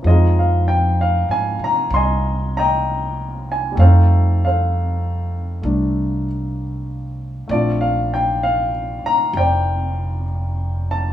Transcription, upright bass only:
X:1
M:4/4
L:1/8
Q:"Swing" 1/4=64
K:Fdor
V:1 name="Upright bass" clef=bass
F,,2- (3F,, A,, C, C,,4 | F,,4 C,,4 | B,,,3 z F,,,4 |]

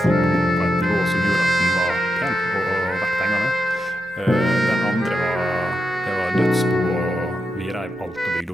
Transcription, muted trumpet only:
X:1
M:4/4
L:1/8
Q:"Swing" 1/4=57
K:Cmix
V:1 name="Muted trumpet"
A c2 B A c2 z | B _A _G4 z =B |]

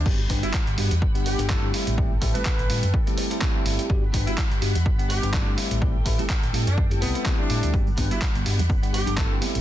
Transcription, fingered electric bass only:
X:1
M:4/4
L:1/16
Q:"Swing 16ths" 1/4=125
K:G
V:1 name="Fingered electric bass" clef=bass
G,,,2 G,,, z2 G,,, G,, E,, G,,,3 G,,,3 z A,,,- | A,,,2 A,,, z2 A,,, A,, F,, z6 G,,, z | G,,,2 G,,, z2 G,,, G,, E,, G,,,3 G,,,3 z A,,,- | A,,,2 A,,, z2 A,,, A,, F,,3 C,, z3 A,, D,, |
G,,,2 G,,, z2 G,,, G,, E,, G,,,3 G,,,3 z A,,, |]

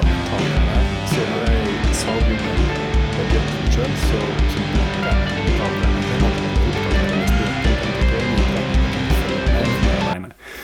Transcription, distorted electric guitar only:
X:1
M:4/4
L:1/8
Q:1/4=165
K:G
V:1 name="Distorted electric guitar" clef=bass
[=F,,=F,]2 [D,,D,] [F,,F,] [G,,G,]2 [D,,D,]2 | [D,,A,,D,] [A,,D,] [D,,A,,D,]3 [A,,D,] [D,,A,,D,] [A,,D,] | [D,,A,,D,] [A,,D,] [D,,A,,D,]3 [A,,D,] [D,,A,,D,] [A,,D,] | [G,,D,G,] [D,G,] [G,,D,G,]3 [D,G,] [G,,D,G,] [D,G,] |
[G,,D,G,] [D,G,] [G,,D,G,]3 [D,G,] [G,,D,G,] [D,G,] | [C,G,C] [G,C] [C,G,C]3 [G,C] [C,G,C] [G,C] | [C,G,C] [G,C] [C,G,C]3 [G,C] [C,G,C] [G,C] |]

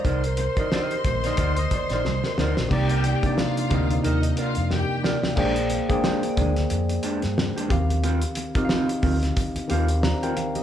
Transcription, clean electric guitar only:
X:1
M:4/4
L:1/16
Q:"Swing 16ths" 1/4=90
K:Cm
V:1 name="Clean electric guitar"
[EBd] z2 [EBd] [EBe] z2 [EBd] [EBd] z2 [EBd] z2 [EBd] z | z [EBd] z4 [EBd] z [EBe] z [EBd] z3 [EBd] z | [A,DG] z2 [A,DA] [A,DG] z [A,DA] z3 [A,DG] z2 [A,DG] z2 | [CFG] z2 [CFB] [CFG] z [CFB] z3 [CFG] z2 [CFG] z2 |]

